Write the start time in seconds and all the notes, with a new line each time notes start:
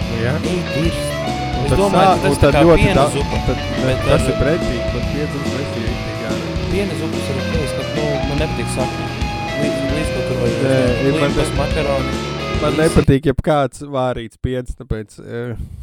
0.01 F#2 A2 E3, kick, open hi-hat
0.29 open hi-hat
0.43 E2 A2 F#3, snare, open hi-hat
0.67 A2 F#3 C#5, open hi-hat
0.83 D2 D3 A3 D5, kick, open hi-hat
1.10 E5, open hi-hat
1.24 C2 D3 B3 F#5, snare, open hi-hat
1.53 D3 B3 F#5, kick, open hi-hat
1.67 A1 D3 A3 A5, kick, open hi-hat
1.96 open hi-hat
2.11 G1 D3 B3, snare, open hi-hat
2.38 D3 B3, muted fingered electric bass stroke, open hi-hat
2.49 F#1 D3 A3 A5, kick, open hi-hat
2.75 A5
2.80 snare, open hi-hat
2.90 D3 B3 F#5
2.94 A1, snare, open hi-hat
3.17 D3 A5, kick, open hi-hat
3.21 B3
3.29 F#5, snare
3.35 F#1 D3 A3, kick, open hi-hat
3.58 D5
3.63 open hi-hat
3.73 D3 B3 E5
3.77 G1, snare, open hi-hat
4.01 D3 B3 E5, open hi-hat
4.19 A1 A2 E3, kick, open hi-hat
4.46 snare, open hi-hat
4.61 C#2 A2 F#3, snare, open hi-hat
4.88 A2 F#3, kick, open hi-hat
5.03 E2 A2 E3, kick, open hi-hat
5.30 open hi-hat
5.45 G2 A2 F#3, snare, open hi-hat
5.72 A2 F#3, open hi-hat
5.87 A2 E3, kick, open hi-hat
6.15 open hi-hat
6.29 E2 A2 F#3, snare, open hi-hat
6.56 A2 F#3, kick, open hi-hat
6.64 kick, snare
6.71 G2 A2 E3, kick, open hi-hat
6.98 open hi-hat
7.12 F#2 A2 F#3, snare, open hi-hat
7.39 A2 F#3 C5, open hi-hat
7.53 E2 B2 C5, kick, open hi-hat
7.81 D5, snare, open hi-hat
7.95 D2 E2 C#3 E5, snare, open hi-hat
8.14 G5
8.21 E2 C#3 G#5, kick, open hi-hat
8.37 B1 E2 B2, kick, open hi-hat
8.65 open hi-hat
8.79 E1 E2 C#3, snare, open hi-hat
9.06 E2 C#3, open hi-hat
9.20 G#1 E2 B2 G#5, kick, open hi-hat
9.48 E5, muted fingered electric bass stroke, snare, open hi-hat
9.62 A1 E2 C#3, snare, open hi-hat
9.89 E2 C#3 C5, kick, open hi-hat
9.97 snare
10.03 B1 E2 B2, kick, open hi-hat
10.31 open hi-hat
10.45 G#1 E2 C#3, snare, open hi-hat
10.72 E2 C#3 D5, open hi-hat
10.87 A1 A2 E3 C#5, kick, open hi-hat
11.14 A4, open hi-hat
11.28 B1 A2 F#3, snare, open hi-hat
11.55 A2 F#3 C5, kick, open hi-hat
11.71 C#2 A2 E3 C#5, kick, open hi-hat
11.98 A4, open hi-hat
12.12 D2 A2 F#3, snare, open hi-hat
12.39 A2 F#3 G#4, open hi-hat
12.54 E2 B2, kick, snare
12.69 snare
12.81 snare
12.89 snare
12.95 E2 F#2 C#3, high tom